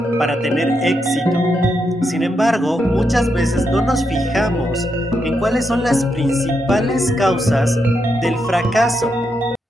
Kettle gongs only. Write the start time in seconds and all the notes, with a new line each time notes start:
Already playing: A#2 A#4
0.50 B3
1.26 F3
2.02 B3
2.79 A#4
2.84 A#1
3.57 B3
5.14 B3
5.91 C#4
6.68 B3
7.46 A#2
8.24 B3
9.02 A#4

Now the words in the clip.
para tener éxito. Sin embargo, muchas veces no nos fijamos en cuáles son las principales causas del fracaso.